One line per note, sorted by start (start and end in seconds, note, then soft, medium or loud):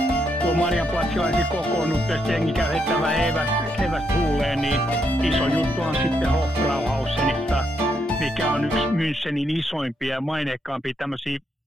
0.00 0.26 D4 medium
0.09 0.57 D2 medium
0.09 0.39 D3 medium
0.09 0.40 A3 medium
0.09 0.25 F5 loud
0.09 0.25 F5 medium
0.26 0.58 D4 medium
0.26 0.39 D5 loud
0.26 0.43 D5 medium
0.40 0.57 D3 medium
0.40 0.88 A3 medium
0.40 0.57 A3 medium
0.40 0.57 D4 medium
0.40 0.55 F4 medium
0.40 0.57 F5 medium
0.40 0.58 F5 medium
0.56 0.71 D4 medium
0.56 0.71 D4 soft
0.56 0.70 F4 medium
0.56 0.72 F5 loud
0.56 0.74 F5 medium
0.71 1.19 A1 medium
0.71 1.30 A2 loud
0.71 1.19 D4 medium
0.71 0.88 D5 loud
0.71 0.89 D5 medium
0.89 1.32 A3 medium
0.89 1.01 D5 medium
0.89 1.03 D5 medium
1.01 1.18 D3 medium
1.01 1.18 A3 medium
1.01 1.19 D4 medium
1.01 1.17 F4 loud
1.01 1.46 G4 medium
1.01 1.18 G5 medium
1.05 1.20 G5 medium
1.18 1.50 D4 medium
1.18 1.33 D4 soft
1.18 1.32 F4 medium
1.18 1.32 F5 medium
1.22 1.33 F5 medium
1.33 1.80 D2 loud
1.33 1.61 D3 loud
1.33 1.64 A3 medium
1.33 1.50 F5 loud
1.33 1.49 F5 medium
1.51 1.81 D4 medium
1.51 1.64 D5 medium
1.51 1.63 D5 medium
1.62 1.79 D3 medium
1.62 1.80 A3 medium
1.62 2.08 A3 medium
1.62 1.80 D4 medium
1.62 1.80 F4 medium
1.62 2.38 F5 loud
1.62 2.39 F5 medium
1.81 1.94 D4 medium
1.81 1.95 D4 soft
1.81 1.94 F4 medium
1.94 2.42 A1 medium
1.94 2.53 A2 medium
1.94 2.41 D4 medium
2.11 2.53 A3 medium
2.25 2.41 D3 medium
2.25 2.41 A3 medium
2.25 2.42 D4 loud
2.25 2.40 F4 loud
2.25 2.69 G4 medium
2.41 2.72 D4 medium
2.41 2.56 D4 medium
2.41 2.55 F4 medium
2.55 3.03 D2 medium
2.55 2.85 D3 medium
2.55 2.85 A3 medium
2.55 2.74 F5 loud
2.55 2.76 F5 medium
2.73 3.03 D4 medium
2.73 3.05 G5 loud
2.86 3.03 D3 medium
2.86 3.31 A3 medium
2.86 2.96 A3 medium
2.86 3.03 A3 medium
2.86 3.03 D4 medium
2.86 2.96 F4 medium
2.86 3.02 F4 medium
2.86 2.97 D5 medium
2.86 2.97 A5 medium
3.03 3.15 D4 medium
3.03 3.17 D4 soft
3.03 3.16 F4 medium
3.03 3.18 A5 loud
3.03 3.17 A5 medium
3.16 3.65 A1 medium
3.16 3.46 A#2 medium
3.16 3.61 D4 medium
3.16 3.34 F5 loud
3.16 3.35 F5 medium
3.34 3.76 A3 medium
3.34 3.64 D5 loud
3.34 3.64 D5 medium
3.47 3.77 A2 medium
3.47 3.57 A3 medium
3.47 3.58 F4 loud
3.47 3.79 G4 medium
3.47 3.58 D5 loud
3.47 3.58 A5 loud
3.66 3.79 D4 medium
3.66 3.78 D5 medium
3.78 4.02 G1 medium
3.78 4.37 G2 medium
3.78 4.09 G3 medium
3.78 4.53 G5 medium
3.78 4.53 G5 loud
4.09 4.35 G1 medium
4.09 4.38 G3 medium
4.09 4.19 A#3 medium
4.09 4.39 A#3 medium
4.09 4.39 D4 medium
4.09 4.19 G4 medium
4.09 4.39 G4 medium
4.09 4.19 D5 medium
4.09 4.20 G5 medium
4.26 4.68 D4 medium
4.40 4.66 A1 medium
4.40 4.69 A2 medium
4.40 4.84 G3 medium
4.57 4.99 G4 medium
4.57 4.86 G5 loud
4.70 4.97 A#1 medium
4.70 5.00 A#2 medium
4.70 4.81 A#3 medium
4.70 5.02 D4 medium
4.70 4.81 G4 medium
4.70 4.81 D5 loud
4.70 4.81 G5 loud
4.88 5.01 G3 medium
4.88 5.01 F5 loud
4.88 5.02 F5 medium
5.02 5.26 C2 medium
5.02 5.61 C3 medium
5.02 5.31 G3 medium
5.02 5.20 E5 loud
5.02 5.19 E5 medium
5.19 5.61 E4 medium
5.19 5.32 D5 medium
5.19 5.32 D5 loud
5.31 5.59 A1 medium
5.31 5.61 E3 medium
5.31 5.77 G3 medium
5.31 5.62 G3 medium
5.31 5.42 C4 medium
5.31 5.62 C4 medium
5.31 5.42 E4 medium
5.31 5.63 E4 medium
5.31 5.42 C5 medium
5.31 5.49 E5 medium
5.31 5.49 E5 loud
5.31 5.42 G5 loud
5.50 5.91 C4 medium
5.50 5.64 E5 loud
5.50 5.63 E5 medium
5.63 5.90 A#1 medium
5.63 5.93 A#2 medium
5.63 6.08 E4 medium
5.63 5.81 D5 loud
5.63 5.80 D5 medium
5.81 6.22 G3 medium
5.81 5.93 C5 medium
5.81 5.94 C5 medium
5.93 6.20 C2 medium
5.93 6.24 C3 medium
5.93 6.03 C4 medium
5.93 6.04 E4 medium
5.93 6.25 G4 medium
5.93 6.04 C5 loud
5.93 6.11 C5 medium
5.93 6.04 G5 loud
6.11 6.25 E4 medium
6.11 6.28 E5 medium
6.11 6.18 E5 medium
6.24 6.73 D2 medium
6.24 6.54 D3 loud
6.24 6.69 A3 medium
6.24 7.18 F5 medium
6.24 7.04 F5 medium
6.42 6.72 D4 medium
6.55 6.85 D3 medium
6.55 7.00 D3 medium
6.55 6.65 A3 medium
6.55 6.85 A3 medium
6.55 6.85 D4 medium
6.55 6.65 F4 medium
6.55 6.86 F4 medium
6.55 6.66 D5 medium
6.55 6.66 A5 medium
6.73 7.02 D4 medium
6.86 7.34 A1 medium
6.86 7.45 A2 medium
6.86 7.31 G4 medium
7.03 7.15 D4 medium
7.03 7.50 D5 medium
7.03 7.46 D5 medium
7.17 7.34 D3 medium
7.17 7.27 A3 medium
7.17 7.34 A3 medium
7.17 7.48 D4 medium
7.17 7.34 D4 medium
7.17 7.27 F4 medium
7.17 7.33 F4 medium
7.17 7.27 D5 loud
7.17 7.28 A5 loud
7.34 7.48 D4 soft
7.34 7.47 F4 medium
7.34 7.48 G4 medium
7.48 7.96 D2 medium
7.48 7.77 D3 loud
7.48 7.93 F5 medium
7.78 7.95 D3 medium
7.78 7.88 A3 medium
7.78 7.95 A3 medium
7.78 7.87 A3 medium
7.78 7.95 D4 medium
7.78 7.82 D4 medium
7.78 7.88 F4 medium
7.78 7.94 F4 medium
7.78 7.89 D5 medium
7.78 7.89 A5 medium
7.95 8.10 D4 soft
7.95 8.09 F4 medium
8.09 8.57 A1 medium
8.09 8.68 A2 loud
8.09 8.38 A5 medium
8.09 8.41 A5 loud
8.39 8.56 D3 medium
8.39 8.50 A3 medium
8.39 8.56 A3 loud
8.39 8.48 A3 medium
8.39 8.57 D4 medium
8.39 8.44 D4 medium
8.39 8.50 F4 loud
8.39 8.56 F4 medium
8.39 8.62 D5 medium
8.39 8.63 D5 medium
8.39 8.50 D5 loud
8.39 8.51 A5 loud
8.57 8.71 D4 soft
8.57 8.70 F4 medium
8.70 8.87 D2 medium
8.70 8.85 D3 medium
8.70 8.84 A3 medium
8.70 8.87 A3 medium
8.70 8.85 A3 medium
8.70 8.85 D4 loud
8.70 8.77 D4 medium
8.70 8.85 F4 medium
8.70 8.86 F4 loud
8.70 8.87 D5 medium
8.70 8.85 D5 medium
8.70 8.85 A5 medium
8.75 8.89 F4 medium
8.75 8.90 A4 medium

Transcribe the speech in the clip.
kun Marian platsilaisi kokoonnut ja jengi käy heittävän hevästä, hevästä huuleen, niin iso juttu on sitten Hofbrauhausenissa– mikä on yksi Münchenin isoimpia ja maineikkaampia tämmöisiä,